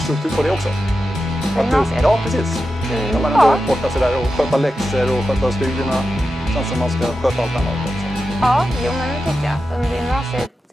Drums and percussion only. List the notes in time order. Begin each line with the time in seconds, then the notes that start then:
0.01 ride, tambourine
0.29 snare, ride, tambourine
0.57 ride, tambourine
0.73 tambourine
0.88 kick, ride
1.15 ride, tambourine
1.28 tambourine
1.41 snare, ride, tambourine
1.70 kick, ride, tambourine
1.99 kick, ride
2.13 tambourine
2.27 ride, tambourine
2.53 snare, ride, tambourine
2.81 ride, tambourine
2.96 tambourine
3.12 kick, ride
3.24 tambourine
3.39 ride, tambourine
3.53 tambourine
3.67 snare, ride, tambourine
3.96 kick, ride, tambourine
4.24 kick, crash
4.37 tambourine
4.51 ride, tambourine
4.78 snare, ride, tambourine
5.07 ride, tambourine
5.21 tambourine
5.36 kick, ride
5.50 tambourine
5.63 ride, tambourine
5.78 tambourine
5.91 snare, ride, tambourine
6.19 kick, ride, tambourine
6.47 kick, ride
6.73 ride, tambourine
6.88 tambourine
7.02 snare, ride, tambourine
7.30 ride, tambourine
7.44 tambourine
7.58 kick, ride, tambourine
7.87 ride, tambourine
8.02 tambourine
8.15 snare, tambourine
8.29 snare, tambourine
8.43 snare, tambourine
8.58 snare
8.71 kick, crash
9.26 snare, open hi-hat, tambourine
9.83 kick, open hi-hat
10.11 kick
10.38 snare, open hi-hat, tambourine